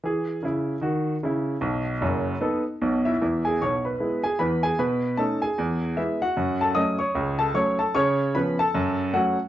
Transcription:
X:1
M:4/4
L:1/8
Q:"Swing" 1/4=152
K:E
V:1 name="Grand piano"
z8 | z6 z [Ee]- | [Ee] [Gg] [cc'] [Bb]2 [Gg] [Bb] [Gg] | [Bb]2 [Aa] [Gg]3 [Ee] [Ff]- |
[Ff] [Aa] [dd'] [cc']2 [Aa] [cc'] [Aa] | [cc']2 [Bb] [Aa]3 [Ff] z |]
V:2 name="Grand piano" clef=bass
[E,G]2 [C,E]2 [D,F]2 [C,E]2 | [B,,,B,,]2 [F,,,F,,]2 [B,DA]2 [B,,,B,,]2 | [E,,E,]2 [B,,,B,,]2 [G,B,E]2 [E,,E,]2 | B,,2 [A,CD]2 E,,2 [G,B,]2 |
F,,2 [F,A,C]2 C,,2 [F,A,C]2 | C,2 [^E,B,C]2 F,,2 [F,A,C]2 |]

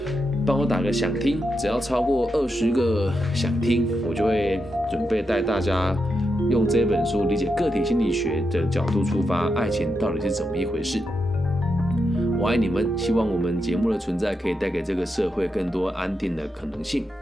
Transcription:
X:1
M:5/4
L:1/8
Q:1/4=109
K:Gblyd
V:1 name="Marimba"
D, A, B, F B f B f B F | G,, D, B, F B f B f B F | [K:Fphr] F,, C, A, F A f A f A F | F,, C, A, C A c A c A C |
G,, D, F, B, F B F B F B, |]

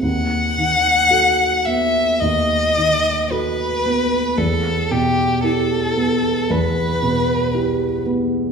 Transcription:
X:1
M:4/4
L:1/8
Q:1/4=57
K:Bphr
V:1 name="Violin"
f3 e ^d2 B2 | A G A2 B3 z |]
V:2 name="Grand piano"
^D,, ^D, [FA] B, D,, D, [FA] B, | E,, B,, [EG] B, E,, B,, [EG] B, |]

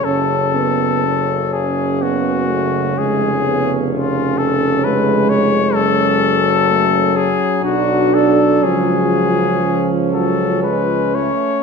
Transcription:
X:1
M:3/4
L:1/8
Q:1/4=62
K:F#m
V:1 name="Cornet"
A3 G F2 | G2 ^E A B c | A3 G F A | G3 A B c |]
V:2 name="Flugelhorn"
C6- | C6 | C3 z D2 | C6 |]
V:3 name="Euphonium"
C B, C2 B, A, | G, B, C2 G,2- | G, z A, C D2 | ^E,4- E, z |]
V:4 name="Trombone section" clef=bass
C,6- | C,6 | F,6- | F,2 ^E, F, G, A, |]
V:5 name="Tuba" clef=bass
F,,,6 | ^E,,,6 | F,,,3 z B,,,2 | C,,4- C,, z |]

